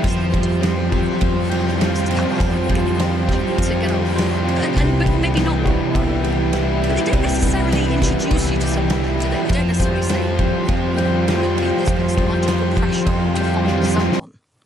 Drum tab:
RD |x-x-x-x-x-x-x-x-|x-x-x-x-x-x-x-x-|x-x-x-x-x-x-x-x-|x-x-x-x-x-x-x-x-|
SD |----o------oo---|----o------oo---|----o-------o---|----o-------o---|
BD |o-o---o-o-------|o-o---o-o-------|o-o---o-o-------|o-o---o-o-------|

RD |x-x-x-x-x-x-x-x-|x-x-x-x-x-x-----|
SD |----o-------o---|----o-------oooo|
BD |o-o---o-o-------|o-o---o-o-------|